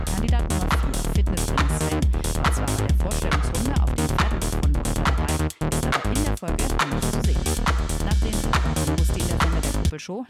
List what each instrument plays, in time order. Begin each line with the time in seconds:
0.07 analog synth bass D#1, open hi-hat
0.18 analog synth bass D#1, closed hi-hat
0.28 kick, closed hi-hat
0.39 analog synth bass D#1, closed hi-hat
0.50 analog synth bass D#2, open hi-hat
0.61 analog synth bass D#1, closed hi-hat
0.72 kick, clap, closed hi-hat
0.83 analog synth bass D#1, closed hi-hat
0.94 analog synth bass D#1, open hi-hat
1.05 analog synth bass D#1, closed hi-hat
1.15 kick, closed hi-hat
1.26 analog synth bass D#1, closed hi-hat
1.37 analog synth bass D#1, open hi-hat
1.48 analog synth bass D#1, closed hi-hat
1.59 kick, clap, closed hi-hat
1.70 analog synth bass D#2, closed hi-hat
1.81 analog synth bass D#2, open hi-hat
1.92 analog synth bass D#2, closed hi-hat
2.02 kick, closed hi-hat
2.13 analog synth bass D#1, closed hi-hat
2.24 analog synth bass D#1, open hi-hat
2.35 analog synth bass D#1, closed hi-hat
2.46 kick, clap, closed hi-hat
2.57 analog synth bass G#1, closed hi-hat
2.68 analog synth bass G#1, open hi-hat
2.79 analog synth bass G#1, closed hi-hat
2.89 kick, closed hi-hat
3.00 analog synth bass D#1, closed hi-hat
3.11 analog synth bass D#1, open hi-hat
3.22 analog synth bass D#1, closed hi-hat
3.33 kick, clap, closed hi-hat
3.44 analog synth bass D#1, closed hi-hat
3.55 analog synth bass D#1, open hi-hat
3.65 analog synth bass D#1, closed hi-hat
3.76 kick, closed hi-hat
3.87 analog synth bass D#1, closed hi-hat
3.98 analog synth bass D#2, open hi-hat
4.09 analog synth bass D#1, closed hi-hat
4.20 kick, clap, closed hi-hat
4.31 analog synth bass D#1, closed hi-hat
4.42 analog synth bass D#1, open hi-hat
4.52 analog synth bass D#1, closed hi-hat
4.63 kick, closed hi-hat
4.74 analog synth bass D#1, closed hi-hat
4.85 analog synth bass D#1, open hi-hat
4.96 analog synth bass D#1, closed hi-hat
5.07 kick, clap, closed hi-hat
5.18 analog synth bass D#2, closed hi-hat
5.28 analog synth bass D#2, open hi-hat
5.39 analog synth bass D#2, closed hi-hat
5.50 closed hi-hat
5.61 analog synth bass D#1, closed hi-hat
5.72 analog synth bass D#1, open hi-hat
5.83 analog synth bass D#1, closed hi-hat
5.94 clap, closed hi-hat
6.05 analog synth bass G#1, closed hi-hat
6.15 analog synth bass G#1, open hi-hat
6.26 analog synth bass G#1, closed hi-hat
6.37 closed hi-hat
6.48 analog synth bass D#1, closed hi-hat
6.59 analog synth bass D#1, open hi-hat
6.70 analog synth bass D#1, closed hi-hat
6.81 clap, closed hi-hat
6.92 analog synth bass D#1, closed hi-hat
7.02 analog synth bass D#1, open hi-hat
7.13 analog synth bass D#1, closed hi-hat
7.24 kick, closed hi-hat, ride
7.35 analog synth bass D#1, closed hi-hat
7.46 analog synth bass D#2, open hi-hat
7.57 analog synth bass D#1, closed hi-hat
7.68 kick, clap, closed hi-hat, ride
7.78 analog synth bass D#1, closed hi-hat
7.89 analog synth bass D#1, open hi-hat
8.00 analog synth bass D#1, closed hi-hat
8.11 kick, closed hi-hat, ride
8.22 analog synth bass D#1, closed hi-hat
8.33 analog synth bass D#1, open hi-hat
8.44 analog synth bass D#1, closed hi-hat
8.55 kick, clap, closed hi-hat, ride
8.65 analog synth bass D#2, closed hi-hat
8.76 analog synth bass D#2, open hi-hat
8.87 analog synth bass D#2, closed hi-hat
8.98 kick, closed hi-hat, ride
9.09 analog synth bass D#1, closed hi-hat
9.20 analog synth bass D#1, open hi-hat
9.31 analog synth bass D#1, closed hi-hat
9.42 kick, clap, closed hi-hat, ride
9.52 analog synth bass G#1, closed hi-hat
9.63 analog synth bass G#1, open hi-hat
9.74 analog synth bass G#1, closed hi-hat
9.85 kick, closed hi-hat, ride